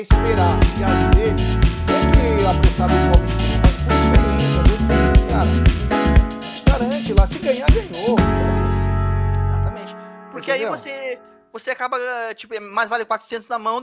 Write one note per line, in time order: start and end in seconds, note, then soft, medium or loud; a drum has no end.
0.10 0.32 F#1 medium
0.10 0.84 F#3 medium
0.10 0.84 A3 medium
0.10 0.84 C#4 medium
0.10 0.85 E4 medium
0.10 0.85 G#4 loud
0.10 kick loud
0.10 closed hi-hat medium
0.26 closed hi-hat soft
0.37 0.48 F#2 medium
0.37 open hi-hat medium
0.50 0.60 F#1 medium
0.50 closed hi-hat medium
0.62 kick loud
0.62 snare loud
0.62 closed hi-hat medium
0.75 1.09 F#1 medium
0.75 closed hi-hat soft
0.75 high conga medium
0.86 1.85 F#3 medium
0.86 1.85 A3 medium
0.86 1.85 C#4 medium
0.86 1.85 E4 medium
0.86 1.86 F#4 loud
0.86 open hi-hat medium
1.00 closed hi-hat medium
1.00 low conga medium
1.12 muted fingered electric bass stroke soft
1.12 kick loud
1.12 closed hi-hat medium
1.26 1.35 F#1 medium
1.26 closed hi-hat soft
1.26 low conga medium
1.37 1.72 A1 medium
1.37 open hi-hat loud
1.37 high conga medium
1.52 closed hi-hat medium
1.62 kick loud
1.62 snare loud
1.62 closed hi-hat medium
1.77 1.86 E1 medium
1.77 closed hi-hat soft
1.88 2.10 F#3 medium
1.88 2.10 C#4 medium
1.88 2.10 D4 medium
1.88 2.11 E4 medium
1.88 2.11 A4 loud
1.88 muted fingered electric bass stroke soft
1.88 open hi-hat loud
2.02 2.11 D2 medium
2.02 closed hi-hat medium
2.02 high conga medium
2.12 2.34 D2 medium
2.12 2.86 F#3 medium
2.12 2.86 C#4 medium
2.12 2.86 D4 medium
2.12 2.86 E4 medium
2.12 2.87 A4 loud
2.12 kick loud
2.12 closed hi-hat medium
2.27 closed hi-hat soft
2.38 2.50 A1 medium
2.38 open hi-hat medium
2.52 2.61 D2 medium
2.52 closed hi-hat medium
2.63 kick loud
2.63 snare loud
2.63 closed hi-hat medium
2.77 3.10 D2 medium
2.77 closed hi-hat soft
2.77 high conga medium
2.88 3.86 F#3 medium
2.88 3.87 C#4 medium
2.88 3.87 D4 medium
2.88 3.87 E4 medium
2.88 3.87 F#4 loud
2.88 open hi-hat loud
3.03 closed hi-hat medium
3.03 low conga medium
3.13 3.49 A1 medium
3.13 kick loud
3.13 closed hi-hat medium
3.27 snare soft
3.27 closed hi-hat soft
3.39 open hi-hat loud
3.39 high conga medium
3.53 3.62 A1 medium
3.53 closed hi-hat soft
3.64 kick loud
3.64 snare loud
3.64 closed hi-hat medium
3.78 4.11 D2 medium
3.78 closed hi-hat medium
3.89 4.12 F#3 medium
3.89 4.12 C#4 medium
3.89 4.12 D4 medium
3.89 4.12 E4 medium
3.89 4.12 A4 loud
3.89 open hi-hat loud
4.03 closed hi-hat soft
4.03 high conga medium
4.14 4.36 C#2 medium
4.14 4.26 E3 medium
4.14 4.87 G#3 medium
4.14 4.87 B3 medium
4.14 4.88 C#4 medium
4.14 4.88 E4 medium
4.14 4.88 G#4 loud
4.14 kick loud
4.14 closed hi-hat medium
4.29 4.33 G#3 medium
4.29 closed hi-hat medium
4.39 4.51 C#3 medium
4.39 4.45 B3 medium
4.39 open hi-hat loud
4.54 4.63 C#2 medium
4.54 4.60 E3 medium
4.54 closed hi-hat medium
4.65 4.77 G#3 medium
4.65 kick loud
4.65 snare loud
4.65 closed hi-hat medium
4.79 5.12 C#2 medium
4.79 4.83 B3 medium
4.79 closed hi-hat medium
4.79 high conga loud
4.89 5.02 E3 loud
4.89 5.88 G#3 medium
4.89 5.88 B3 medium
4.89 5.89 C#4 medium
4.89 5.89 E4 medium
4.89 5.89 F#4 loud
4.89 open hi-hat loud
5.04 5.11 G#3 medium
5.04 closed hi-hat medium
5.04 low conga medium
5.15 5.27 B3 loud
5.15 kick loud
5.15 closed hi-hat medium
5.29 5.39 C#2 medium
5.29 5.36 E3 medium
5.29 closed hi-hat medium
5.29 low conga loud
5.41 5.76 E2 medium
5.41 5.48 G#3 loud
5.41 open hi-hat loud
5.41 high conga medium
5.54 5.61 B3 medium
5.54 closed hi-hat medium
5.66 5.74 E3 medium
5.66 kick loud
5.66 snare loud
5.66 closed hi-hat medium
5.80 5.89 B1 medium
5.80 5.84 G#3 medium
5.80 closed hi-hat soft
5.91 6.14 G#3 medium
5.91 6.14 B3 medium
5.91 6.03 B3 loud
5.91 6.14 C#4 medium
5.91 6.14 E4 medium
5.91 6.14 G#4 loud
5.91 muted fingered electric bass stroke soft
5.91 open hi-hat loud
6.05 6.14 C#2 medium
6.05 6.14 E3 medium
6.05 closed hi-hat medium
6.05 high conga medium
6.16 kick loud
6.16 closed hi-hat medium
6.30 closed hi-hat soft
6.42 open hi-hat loud
6.56 closed hi-hat medium
6.66 kick loud
6.66 snare loud
6.66 closed hi-hat medium
6.81 closed hi-hat soft
6.81 high conga loud
6.91 open hi-hat loud
7.06 closed hi-hat medium
7.06 low conga medium
7.17 kick loud
7.17 closed hi-hat medium
7.31 snare soft
7.31 closed hi-hat soft
7.42 open hi-hat loud
7.42 high conga medium
7.57 closed hi-hat medium
7.68 kick loud
7.68 snare loud
7.68 closed hi-hat medium
7.82 closed hi-hat medium
7.93 open hi-hat loud
8.07 closed hi-hat medium
8.07 high conga medium
8.17 9.65 F#1 medium
8.17 8.42 E3 medium
8.17 11.32 F#3 medium
8.17 11.33 A3 medium
8.17 11.34 C#4 medium
8.17 11.35 E4 medium
8.17 11.35 G#4 medium
8.17 snare loud
8.17 floor tom loud
8.17 ride bell medium